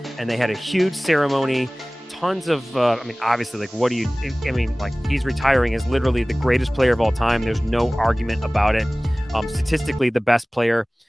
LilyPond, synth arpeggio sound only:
\new Staff \with { instrumentName = "Synth arpeggio sound" } { \time 4/4 \key d \minor \tempo 4 = 120 d'16 a''16 r16 a'16 a''16 d'16 f''16 r16 d'16 a''16 r16 a'16 a''16 d'16 f''16 r16 | r1 | d'16 a''16 r16 a'16 a''16 d'16 f''16 r16 a'16 a''16 f''16 a'16 f'16 r16 f''16 a'16 | d'16 a''16 r16 a'16 a''16 d'16 f''16 r16 a'16 a''16 f''16 a'16 f'16 r16 f''16 a'16 |
d'16 a''16 r16 a'16 a''16 d'16 f''16 r16 a'16 a''16 f''16 a'16 f'16 r16 f''16 a'16 | }